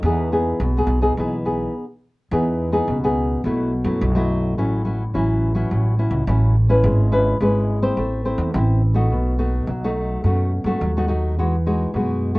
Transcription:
0.03 upright bass E2, nylon-string guitar E3 B3 D#4 G#4
0.32 nylon-string guitar B3 D#4 G#4
0.60 upright bass B1, nylon-string guitar B2
0.77 nylon-string guitar B3 D#4 G#4
0.87 upright bass B1
1.02 nylon-string guitar B3 D#4 G#4
1.18 upright bass B1, nylon-string guitar E3 B3 D#4 G#4
1.46 nylon-string guitar B3 D#4 G#4
2.31 upright bass E2, nylon-string guitar E3 B3 D#4 G#4
2.72 nylon-string guitar B3 D#4 G#4
2.88 upright bass C#2, nylon-string guitar B2
3.04 nylon-string guitar B3 D#4 G#4
3.44 upright bass B1, nylon-string guitar B2 F#3 A3 E4
3.84 upright bass F#2, nylon-string guitar F#3 A3 E4
4.01 upright bass B1, nylon-string guitar F#2
4.15 nylon-string guitar F#3 A3 E4
4.58 upright bass A1, nylon-string guitar A2 F#3 C#4 E4
4.85 nylon-string guitar F#3 C#4 E4
5.14 upright bass A1, nylon-string guitar E3 F#3 C#4 E4
5.55 nylon-string guitar F#3 C#4 E4
5.71 upright bass A1, nylon-string guitar A2
5.99 nylon-string guitar F#3 C#4 E4
6.11 upright bass C#2
6.27 upright bass A1, nylon-string guitar A2 F#3 C#4 E4
6.69 nylon-string guitar C#4 E4 B4
6.83 upright bass G#1, nylon-string guitar G#3
7.12 nylon-string guitar C#4 E4 B4
7.41 upright bass G#1, nylon-string guitar G#3 C#4 E4 B4
7.83 nylon-string guitar C4 E4 C5
7.97 upright bass A1, nylon-string guitar A3
8.25 nylon-string guitar C4 E4 C5
8.38 upright bass E2
8.54 upright bass A1, nylon-string guitar E3 C4 E4 C5
8.94 nylon-string guitar A3 D#4 F#4
9.11 upright bass B1, nylon-string guitar B2
9.38 nylon-string guitar A3 D#4 F#4
9.67 upright bass B1, nylon-string guitar F#3
9.84 nylon-string guitar A3 D#4 F#4
10.24 upright bass F#2, nylon-string guitar B2 A3 D#4 F#4
10.64 upright bass F#2, nylon-string guitar A3 D#4 F#4
10.81 upright bass D#2, nylon-string guitar F#3
10.97 nylon-string guitar A3 D#4 F#4
11.08 nylon-string guitar A3 D#4 F#4
11.38 upright bass E2, nylon-string guitar E3 G#3 D#4 F#4
11.66 nylon-string guitar G#3 D#4 F#4
11.94 upright bass F#2, nylon-string guitar B2 G#3 D#4 F#4
12.35 nylon-string guitar A3 D#4 F#4

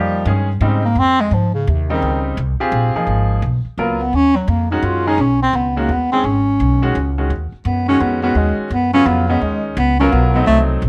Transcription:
Already playing: upright bass F2, grand piano F3 A#3 D#4 G4, bass clarinet G3
0.25 upright bass G2, grand piano D#3 G#3 C#4 G#4
0.61 upright bass G#2, grand piano C#3 G3 C4 D#4, bass clarinet G#3
0.85 bass clarinet A#3
0.95 upright bass F2
0.99 bass clarinet C4
1.21 bass clarinet G#3
1.31 upright bass G#2, bass clarinet F3
1.54 bass clarinet C#3
1.67 upright bass D#2, bass clarinet C3
1.90 grand piano C#3 G3 C4 D#4, bass clarinet D#3
2.02 upright bass C#2
2.37 upright bass C2
2.60 grand piano C4 F4 G4 G#4, muted upright bass stroke
2.72 upright bass A#1
2.94 grand piano F3 A#3 D#4 G#4, muted upright bass stroke
3.07 upright bass G#1
3.42 upright bass B1
3.65 muted upright bass stroke
3.78 upright bass C#2, grand piano F#3 B3 F4 A#4, bass clarinet A#3
4.01 bass clarinet B3
4.13 upright bass D#2, bass clarinet C#4
4.36 bass clarinet F#3
4.48 upright bass F2, bass clarinet A#3
4.71 grand piano D#3 G#3 C#4 F#4, bass clarinet D#4
4.82 upright bass F#2, bass clarinet F4
5.07 grand piano D#3 G#3 C#4 G#4, bass clarinet D#4
5.18 upright bass B1, bass clarinet C#4
5.42 bass clarinet C4
5.53 upright bass C#2, bass clarinet B3
5.76 grand piano D#3 G#3 C#4 F#4, bass clarinet A#3
5.89 upright bass D#2, bass clarinet B3
6.12 grand piano D#3 G#3 C#4 G#4, bass clarinet C4
6.24 upright bass G#1, bass clarinet C#4
6.60 upright bass B1
6.82 grand piano D#3 G#3 C#4 F#4
6.95 upright bass C#2
7.18 grand piano D#3 G#3 C#4 F#4
7.30 upright bass D#2
7.52 muted upright bass stroke
7.65 upright bass F#2, bass clarinet B3
7.88 grand piano D#3 G#3 C#4 F#4, bass clarinet C#4
8.00 upright bass F2, bass clarinet B3
8.23 grand piano D#3 G#3 C#4 F#4, bass clarinet B3
8.35 upright bass D#2, bass clarinet G#3
8.58 muted upright bass stroke
8.70 upright bass F#2, bass clarinet B3
8.93 grand piano C#3 F#3 B3 F4, bass clarinet C#4
9.06 upright bass F2, bass clarinet B3
9.28 grand piano D#3 G#3 C#4 D#4, bass clarinet B3
9.41 upright bass D#2, bass clarinet G#3
9.77 upright bass C#2, bass clarinet B3
9.99 grand piano F#3 B3 F4 A#4, bass clarinet C#4
10.12 upright bass B1, bass clarinet B3
10.34 grand piano F#3 A3 C4 D#4, bass clarinet B3
10.47 upright bass C2, bass clarinet A3
10.82 upright bass A#1

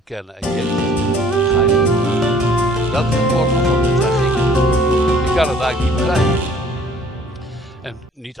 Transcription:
0.42 upright bass G1, nylon-string guitar D3 F3 A#3 D4 G4, cuban tres D4, high conga, long guiro, maracas
0.60 nylon-string guitar F3 A#3 D4 G4, duduk D4, high conga, maracas
0.78 cuban tres G4, high conga, short guiro, maracas
0.97 upright bass G2, high conga, short guiro, maracas
1.05 upright bass G1
1.14 duduk F4, cuban tres D5, muted nylon-string guitar stroke, high conga, long guiro, maracas
1.32 duduk G4, cuban tres G4, high conga, maracas
1.50 upright bass G1, nylon-string guitar F3 A#3 D4 G4, high conga, short guiro, maracas
1.68 nylon-string guitar F3 A#3 D4 G4, duduk G4, cuban tres D5, high conga, short guiro, maracas
1.86 upright bass A#1, nylon-string guitar F3 A3 D4 F4, duduk F4, high conga, long guiro, maracas
2.04 nylon-string guitar A3 D4 F4, duduk F4, cuban tres A4, high conga, maracas
2.22 cuban tres D4, high conga, short guiro, maracas
2.40 upright bass A#2, cuban tres F4, high conga, short guiro, maracas
2.49 upright bass A#1
2.58 muted nylon-string guitar stroke, high conga, long guiro, maracas
2.76 cuban tres A4, high conga, maracas
2.93 upright bass A#1, nylon-string guitar F3 A3 D4 F4, high conga, short guiro, maracas
3.11 nylon-string guitar A3 D4 F4, cuban tres C4, high conga, short guiro, maracas
3.29 upright bass C2, nylon-string guitar C3 F3 A#3 C4 F4, cuban tres C4, long guiro, maracas
3.47 nylon-string guitar F3 A#3 C4 F4, duduk F4, high conga, maracas
3.65 cuban tres G4, high conga, short guiro, maracas
3.82 upright bass C3, high conga, short guiro, maracas
3.92 upright bass C2
4.00 duduk A4, cuban tres C5, muted nylon-string guitar stroke, high conga, long guiro, maracas
4.18 duduk G4, cuban tres G4, high conga, maracas
4.35 upright bass C2, nylon-string guitar F3 A#3 C4 F4, duduk F4, high conga, short guiro, maracas
4.53 nylon-string guitar F3 A#3 C4 F4, duduk F#4, cuban tres C5, high conga, short guiro, maracas
4.71 upright bass D2, nylon-string guitar D3 A3 C4 F#4, high conga, long guiro, maracas
4.89 nylon-string guitar A3 C4 F#4, cuban tres A4, high conga, maracas
5.08 cuban tres C4, high conga, short guiro, maracas
5.25 upright bass D3, cuban tres F#4, high conga, short guiro, maracas
5.35 upright bass D2
5.43 muted nylon-string guitar stroke, high conga, long guiro, maracas
5.62 cuban tres A4, high conga, maracas
5.79 upright bass D2, nylon-string guitar D3 A3 C4 F#4, high conga, short guiro, maracas
5.97 nylon-string guitar A3 C4 F#4, cuban tres D4, high conga, short guiro, maracas
6.15 upright bass G1, nylon-string guitar G2 D3 F3 A#3 D4 G4, cuban tres G3 D4 F4, duduk G4, low conga, long guiro, maracas

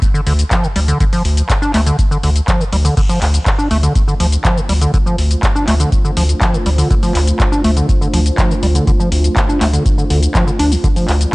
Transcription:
0.02 kick, closed hi-hat, cabasa
0.14 acid bass D3, cabasa
0.27 analog synth bass D2, acid bass D3, open hi-hat
0.39 closed hi-hat, cabasa
0.51 acid bass F3, kick, clap, closed hi-hat, cabasa
0.64 acid bass D3, cabasa
0.76 analog synth bass D2, acid bass G3, open hi-hat
0.88 acid bass D3, closed hi-hat, cabasa
1.00 acid bass D3, kick, closed hi-hat, cabasa
1.13 acid bass F3, open hi-hat, cabasa
1.25 analog synth bass D2, open hi-hat
1.37 closed hi-hat, cabasa
1.49 kick, clap, closed hi-hat, cabasa
1.62 acid bass D4, cabasa
1.74 analog synth bass D2, acid bass A3, clap, open hi-hat
1.86 acid bass D3, closed hi-hat, cabasa
1.99 kick, closed hi-hat, cabasa
2.11 acid bass D3, cabasa
2.23 analog synth bass D2, acid bass D3, open hi-hat
2.36 closed hi-hat, cabasa
2.48 acid bass F3, kick, clap, closed hi-hat, cabasa
2.60 acid bass D3, cabasa
2.73 analog synth bass D2, acid bass G3, open hi-hat
2.85 acid bass D3, open hi-hat, cabasa
2.97 acid bass D3, analog synth pad A3 D4 F4 C5, kick, closed hi-hat, crash, cabasa
3.09 acid bass F3, open hi-hat, cabasa
3.22 analog synth bass D2, clap, open hi-hat
3.34 closed hi-hat, cabasa
3.46 kick, clap, closed hi-hat, cabasa
3.59 acid bass D4, cabasa
3.71 analog synth bass D2, acid bass A3, open hi-hat
3.83 acid bass D3, closed hi-hat, cabasa
3.95 kick, closed hi-hat, cabasa
4.08 acid bass D3, cabasa
4.20 analog synth bass D2, acid bass F3, open hi-hat
4.32 closed hi-hat, cabasa
4.45 acid bass F3, kick, clap, closed hi-hat, cabasa
4.57 acid bass D3, cabasa
4.69 analog synth bass D2, acid bass G3, open hi-hat
4.82 acid bass D3, closed hi-hat, cabasa
4.94 acid bass D3, kick, closed hi-hat, cabasa
5.06 acid bass F3, cabasa
5.18 analog synth bass D2, open hi-hat
5.31 closed hi-hat, cabasa
5.43 kick, clap, closed hi-hat, cabasa
5.55 acid bass D4, cabasa
5.68 analog synth bass D2, acid bass A3, clap, open hi-hat
5.80 acid bass D3, closed hi-hat, cabasa
5.92 kick, closed hi-hat, cabasa
6.05 acid bass D3, cabasa
6.17 analog synth bass D2, acid bass F3, open hi-hat
6.29 closed hi-hat, cabasa
6.41 acid bass F3, kick, clap, closed hi-hat, cabasa
6.54 acid bass D3, cabasa
6.66 analog synth bass D2, acid bass G3, open hi-hat
6.78 acid bass D3, open hi-hat, cabasa
6.91 acid bass D3, kick, closed hi-hat, cabasa
7.03 acid bass F3, open hi-hat, cabasa
7.15 analog synth bass D2, clap, open hi-hat
7.27 closed hi-hat, cabasa
7.40 kick, clap, closed hi-hat, cabasa
7.52 acid bass D4, cabasa
7.64 analog synth bass D2, acid bass A3, open hi-hat
7.77 acid bass D3, closed hi-hat, cabasa
7.89 kick, closed hi-hat, cabasa
8.01 acid bass D3, cabasa
8.13 analog synth bass D2, acid bass F3, open hi-hat
8.26 closed hi-hat, cabasa
8.38 acid bass F3, kick, clap, closed hi-hat, cabasa
8.50 acid bass D3, cabasa
8.63 analog synth bass D2, acid bass G3, open hi-hat
8.75 acid bass D3, closed hi-hat, cabasa
8.87 acid bass D3, kick, closed hi-hat, cabasa
9.00 acid bass F3, cabasa
9.12 analog synth bass D2, open hi-hat
9.24 closed hi-hat, cabasa
9.36 kick, clap, closed hi-hat, cabasa
9.49 acid bass D4, cabasa
9.61 analog synth bass D2, acid bass A3, clap, open hi-hat
9.73 acid bass D3, closed hi-hat, cabasa
9.86 kick, closed hi-hat, cabasa
9.98 acid bass D3, cabasa
10.10 analog synth bass D2, acid bass D3, open hi-hat
10.23 closed hi-hat, cabasa
10.35 acid bass F3, kick, clap, closed hi-hat, cabasa
10.47 acid bass D3, cabasa
10.59 analog synth bass D2, acid bass D4, open hi-hat
10.72 acid bass D3, open hi-hat, cabasa
10.84 acid bass D3, analog synth pad D5, kick, closed hi-hat, cabasa
10.96 acid bass F3, open hi-hat, cabasa
11.09 analog synth bass D2, clap, open hi-hat
11.21 closed hi-hat, cabasa

